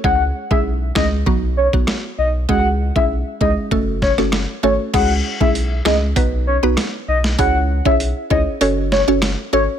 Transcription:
<<
  \new Staff \with { instrumentName = "Soft synth lead" } { \time 4/4 \key cis \minor \tempo 4 = 98 fis''8 r16 e''16 r8 dis''16 r8. cis''16 r8. dis''16 r16 | fis''8 r16 e''16 r8 dis''16 r8. cis''16 r8. cis''16 r16 | fis''8 r16 e''16 r8 dis''16 r8. cis''16 r8. dis''16 r16 | fis''8 r16 e''16 r8 dis''16 r8. cis''16 r8. cis''16 r16 | }
  \new Staff \with { instrumentName = "Synth pluck" } { \time 4/4 \key cis \minor <gis cis' e' gis'>8. <gis cis' e' gis'>8. <gis cis' e' gis'>8 <fis b dis' fis'>8. <fis b dis' fis'>16 r4 | <gis cis' e' gis'>8. <gis cis' e' gis'>8. <gis cis' e' gis'>8 <a cis' fis' a'>8. <a cis' fis' a'>8. <a cis' fis' a'>8 | <gis cis' e' gis'>8. <gis cis' e' gis'>8. <gis cis' e' gis'>8 <b dis' fis' b'>8. <b dis' fis' b'>16 r4 | <cis' e' gis' cis''>8. <cis' e' gis' cis''>8. <cis' e' gis' cis''>8 <cis' fis' a' cis''>8. <cis' fis' a' cis''>8. <cis' fis' a' cis''>8 | }
  \new Staff \with { instrumentName = "Analog synth bass" } { \clef bass \time 4/4 \key cis \minor cis,8 r16 b,,8. cis,8 b,,8. b,,16 r8 b,,8 | cis,8. b,,8 r16 cis,16 r16 fis,,8. fis,,8 r16 gis,,16 r16 | cis,8 r16 b,,8. cis,8 b,,8. b,,16 r8 b,,8 | cis,8. b,,8 r16 cis,16 r16 fis,,8. fis,,8 r16 gis,,16 r16 | }
  \new DrumStaff \with { instrumentName = "Drums" } \drummode { \time 4/4 bd8. bd16 r8 <bd ss sn>8 bd8. bd16 <ss sn>4 | bd8. bd16 r8 bd8 bd8 <bd sn>16 ss16 <ss sn>4 | <cymc hh bd>8. bd16 hh8 <ss sn>8 <hh bd>4 <hh ss sn>8. sn16 | <hh bd>8. bd16 hh8 bd8 hh8 sn8 <hh ss sn>4 | }
>>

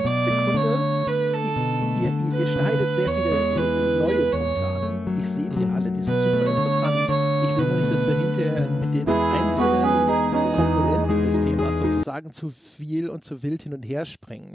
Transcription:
<<
  \new Staff \with { instrumentName = "Fiddle" } { \time 3/4 \key b \dorian \tempo 4 = 120 d''4 cis''4 b'8 a'8~ | a'4 r8 b'4. | cis''4 b'4 b'8 cis''8~ | cis''8 r2 r8 |
b'8. cis''8. d''8 cis''4 | b'2~ b'8 r8 | \key e \major gis'4 b'8 b'8 gis'8 gis'8~ | gis'4 r2 | }
  \new Staff \with { instrumentName = "Accordion" } { \time 3/4 \key b \dorian r2. | r2. | r2. | r2. |
r2. | r2. | \key e \major e'4 fis'8 gis'8 dis'8 dis'8~ | dis'4 r2 | }
  \new Staff \with { instrumentName = "Upright piano" } { \time 3/4 \key b \dorian r2. | r2. | r2. | r2. |
r2. | r2. | \key e \major <e gis'>8 dis'8 gis'8 cis'16 dis'16 gis'8 cis'16 dis'16 | <e gis'>8 dis'8 gis'8 dis'8 gis'8 dis'8 | }
  \new Staff \with { instrumentName = "Steel-string acoustic guitar" } { \clef bass \time 3/4 \key b \dorian << { r8 a2~ a8 | r8 a2~ a8 | r8 gis2~ gis8 | r8 a2~ a8 |
r8 a2~ a8 | r8 a2~ a8 | \key e \major <e gis b>4 <gis b>4 gis'8 b8~ | b4 <gis dis' gis'>4 gis'8 dis'8 | } \\ { b,4 d4 d4 | b,4 d4 cis8 d8 | e,4 e4. e,8 | fis,4 fis4 fis4 |
b,4 d4 d4 | b,4 d4 cis8 d8 | e,2. | e,2. | } >> }
  \new Staff \with { instrumentName = "String section" } { \clef bass \time 3/4 \key b \dorian r2. | r2. | r2. | r2. |
r2. | r2. | \key e \major <e, gis>2.~ | <e, gis>2. | }
>>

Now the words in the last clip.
Sekunde, ihr, ihr, ihr schneidet sehr viele äh, neue Punkte an. Ich sehe die mhm. alle, die sind super interessant. Ich will nur nicht, dass wir hinterher mit den einzelnen Komponenten des Themas sozusagen zu viel und zu wild hin und her springen.